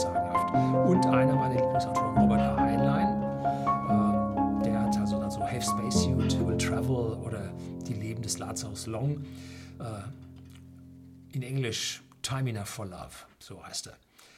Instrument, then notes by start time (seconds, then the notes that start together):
felt piano
Already playing: F2 C4 C5 F5 A5
0.15 F5
0.35 C6
0.54 C3 F5
0.74 C5
0.94 C4 A5
1.14 C5
1.33 A5
1.55 C5
1.74 F5
1.96 C6
2.16 C#2 F5
2.37 C#5
2.58 C#4 G#5
2.79 C#5
3.01 G#5
3.22 C#5
3.45 F5
3.67 C#6
3.89 G#2 F5
4.13 C#5
4.37 C#4 G#5
4.61 C#5
4.87 G#5
5.12 C#5
5.41 F5
5.67 C#6
5.95 F2
6.06 C3
6.17 A3
6.29 C4
6.40 F4
6.51 A4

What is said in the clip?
sagenhaft. Und einer meiner Lieblingsautoren, Robert A. Heinlein, äh, der hat also dann so Have Spacesuit, Will Travel oder Die Leben des Lazarus Long. Äh, in Englisch Time Enough for Love, so heißt er.